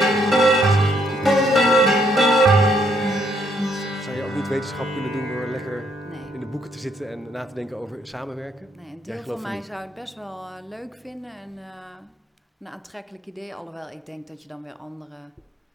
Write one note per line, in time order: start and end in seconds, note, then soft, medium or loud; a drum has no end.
0.00 0.12 G2 medium
0.00 0.68 D3 medium
0.00 1.24 G3 medium
0.00 0.31 G3 loud
0.00 0.14 G4 soft
0.00 tabla te medium
0.12 4.12 G2 medium
0.12 0.45 G4 soft
0.32 0.62 A3 medium
0.32 tabla na medium
0.47 0.75 G4 soft
0.62 0.91 G3 medium
0.62 tabla na loud
0.62 tabla ge loud
0.69 2.46 D3 medium
0.77 0.91 G4 soft
0.93 1.07 G4 soft
1.09 1.37 G4 soft
1.23 1.80 G3 medium
1.23 1.56 C4 loud
1.23 tabla ke medium
1.39 1.67 G4 soft
1.54 1.86 A3 loud
1.54 tabla te medium
1.80 3.02 G3 medium
1.85 2.16 G3 loud
1.85 tabla te medium
2.16 2.46 A3 loud
2.16 tabla na medium
2.31 2.59 G4 soft
2.45 5.66 G3 medium
2.45 tabla na loud
2.45 tabla ge loud
3.02 3.57 G3 medium
3.57 10.11 G3 medium
4.13 11.28 G2 medium
4.68 11.83 D3 medium